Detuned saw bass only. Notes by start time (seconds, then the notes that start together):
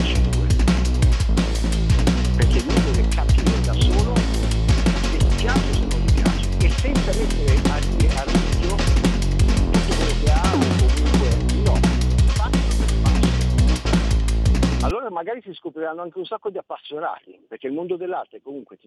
Already playing: B1
1.29 A1
1.90 B1
2.07 B1
2.69 A1
3.29 B1
4.08 A1
4.78 B1
4.86 F#1
5.21 F#1
6.87 E1
7.48 F#1
7.65 F#1
8.26 E1
8.87 F#1
9.66 E1
10.36 F#1
10.44 F#2
10.79 B1
12.45 A1
13.06 B1
13.23 B1
13.85 A1
14.45 B1